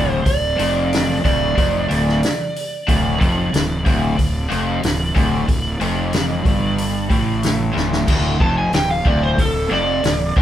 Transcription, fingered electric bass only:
0.00 0.23 D1 loud
0.26 0.56 D1 medium
0.59 1.20 F1 medium
1.24 1.54 D1 medium
1.57 1.87 F1 medium
1.91 2.20 D1 medium
2.89 3.18 D1 medium
3.22 3.51 F1 medium
3.54 3.83 D1 medium
3.86 4.16 D1 medium
4.19 4.49 D1 medium
4.52 4.81 F1 medium
4.84 5.14 D1 medium
5.16 5.46 D1 medium
5.48 5.78 D1 medium
5.81 6.42 F1 medium
6.46 7.07 G1 medium
7.11 7.72 A1 medium
7.75 8.06 D1 medium
8.08 8.39 D1 medium
8.40 8.71 F1 medium
8.73 9.04 D1 medium
9.05 9.36 D1 medium
9.38 9.69 D1 medium
9.71 10.02 F1 medium
10.05 10.35 D1 medium
10.37 10.41 D1 medium

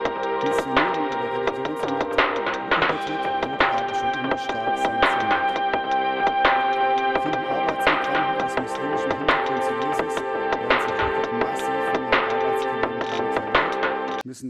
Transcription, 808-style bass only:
0.05 0.75 C2 medium
0.76 1.82 G1 medium
1.83 2.35 G2 medium
2.36 2.88 C2 loud
2.89 3.59 C2 medium
3.60 4.66 G1 loud
4.67 5.72 C2 loud
5.74 6.43 C2 medium
6.45 7.50 G1 medium
7.51 8.56 C2 loud
8.57 9.27 C2 medium
9.28 10.34 G1 loud
10.35 11.40 C2 medium
11.41 12.11 C2 medium
12.12 13.18 G1 medium
13.19 13.53 C2 loud
13.54 14.21 C2 loud

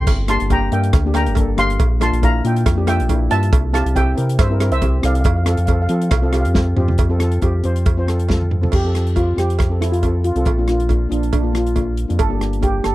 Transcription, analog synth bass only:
0.07 0.38 G1 loud
0.41 0.70 G1 medium
0.72 0.92 G2 medium
0.93 1.29 D2 medium
1.28 1.57 G1 medium
1.58 1.78 G1 loud
1.80 2.11 A#1 loud
2.12 2.42 A#1 medium
2.44 2.65 A#2 medium
2.66 3.01 F2 medium
3.00 3.29 A#1 loud
3.32 3.52 G2 loud
3.52 3.83 C2 medium
3.85 4.15 C2 medium
4.18 4.38 C3 medium
4.39 4.72 G2 loud
4.71 5.01 C2 loud
5.03 5.24 C2 loud
5.25 5.56 F2 loud
5.58 5.88 F2 medium
5.89 6.10 F3 medium
6.12 6.47 C2 loud
6.45 6.75 F2 loud
6.77 6.97 F2 loud
6.99 7.39 F2 loud
7.43 7.63 F2 medium
7.65 8.69 F2 medium
8.73 9.34 F2 loud
9.38 10.32 F2 medium
10.36 10.45 C2 loud
10.47 11.07 A#1 loud
11.11 12.06 A#1 medium
12.10 12.19 F2 loud
12.20 12.81 G1 loud
12.85 12.95 G1 medium

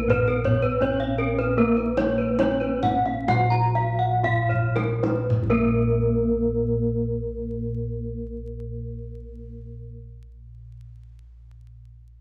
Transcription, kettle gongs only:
0.00 3.27 A#1 loud
0.00 0.77 A#4 medium
0.81 0.89 B3 soft
1.58 4.21 A#4 medium
2.39 2.47 B3 soft
3.28 6.38 A#2 medium
4.25 4.33 B3 soft
5.42 9.88 A#1 loud

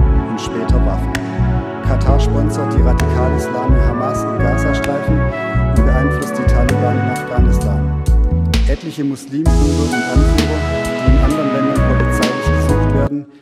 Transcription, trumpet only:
0.00 1.16 A4 medium
2.55 2.80 G#4 medium
2.78 3.72 B4 medium
3.70 3.93 C#5 medium
3.93 4.35 D#5 loud
4.39 5.27 C#5 loud
5.32 5.74 E5 loud
5.78 6.25 D5 loud
6.24 6.71 C#5 medium
6.70 7.61 F#5 loud
9.92 10.14 F#5 loud
10.15 11.26 E5 loud
11.24 11.32 D5 medium
11.30 11.78 D#5 loud
11.76 12.70 C#5 loud
12.69 13.07 B4 medium

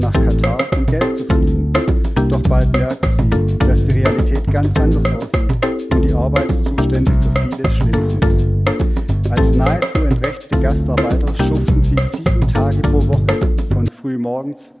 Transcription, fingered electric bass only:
0.15 0.51 A1 loud
1.30 1.77 D2 loud
2.17 2.40 C2 loud
2.45 2.82 C2 loud
3.03 3.34 A1 medium
3.32 3.56 G1 medium
3.61 4.08 G1 loud
4.47 4.71 G1 loud
4.76 5.13 A1 loud
5.92 6.39 D2 loud
6.78 7.02 C2 loud
7.07 7.43 C2 loud
7.64 7.95 A1 medium
7.93 8.17 G1 medium
8.22 8.69 G1 loud
9.09 9.32 G1 loud
9.37 9.74 A1 loud
10.53 11.00 D2 loud
11.39 11.63 C2 loud
11.68 12.05 C2 loud
12.26 12.50 A1 loud
12.55 12.79 G1 medium
12.84 13.31 G1 loud
13.70 13.88 G1 loud

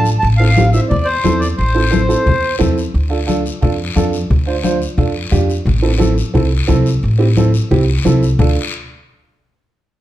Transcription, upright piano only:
0.40 0.46 C4 medium
0.40 0.46 E4 medium
0.40 0.46 A4 medium
0.58 0.63 C4 medium
0.58 0.63 E4 medium
0.58 0.63 G4 medium
0.74 0.91 C4 medium
0.74 0.92 E4 medium
0.74 0.92 C5 medium
1.24 1.42 C4 medium
1.24 1.42 E4 medium
1.24 1.43 A4 medium
1.75 1.81 C4 medium
1.75 1.81 E4 medium
1.75 1.82 A4 medium
1.91 1.98 C4 medium
1.91 1.98 E4 medium
1.91 1.98 A4 medium
2.09 2.27 C4 medium
2.09 2.27 E4 medium
2.09 2.27 A4 medium
2.59 2.78 C4 medium
2.59 2.78 E4 medium
2.59 2.78 A4 loud
3.09 3.16 D4 medium
3.09 3.17 F4 medium
3.09 3.17 A4 medium
3.27 3.40 D4 medium
3.27 3.40 F4 medium
3.27 3.40 A4 loud
3.61 3.74 D4 medium
3.61 3.74 F4 medium
3.61 3.74 A4 medium
3.96 4.14 D4 medium
3.96 4.14 F4 medium
3.96 4.15 A4 loud
4.46 4.53 D4 medium
4.46 4.53 F4 medium
4.46 4.53 C5 medium
4.63 4.76 D4 medium
4.63 4.76 F4 medium
4.63 4.76 C5 loud
4.98 5.10 D4 medium
4.98 5.10 F4 medium
4.98 5.10 A4 medium
5.31 5.50 D4 medium
5.31 5.50 F4 medium
5.31 5.50 G4 loud
5.82 5.89 C4 medium
5.82 5.89 E4 medium
5.82 5.89 A4 medium
5.98 6.12 C4 medium
5.98 6.12 E4 medium
5.98 6.12 A4 loud
6.34 6.46 C4 medium
6.34 6.47 E4 medium
6.34 6.47 A4 medium
6.68 6.86 C4 medium
6.68 6.86 E4 medium
6.68 6.87 A4 loud
7.19 7.25 C4 medium
7.19 7.26 E4 medium
7.19 7.26 G4 medium
7.37 7.49 C4 medium
7.37 7.49 E4 medium
7.37 7.49 A4 loud
7.71 7.83 C4 medium
7.71 7.83 E4 medium
7.71 7.83 G4 medium
8.05 8.23 C4 medium
8.05 8.23 E4 medium
8.05 8.24 A4 loud
8.39 8.55 D4 medium
8.39 8.55 F4 medium
8.39 8.55 A4 medium

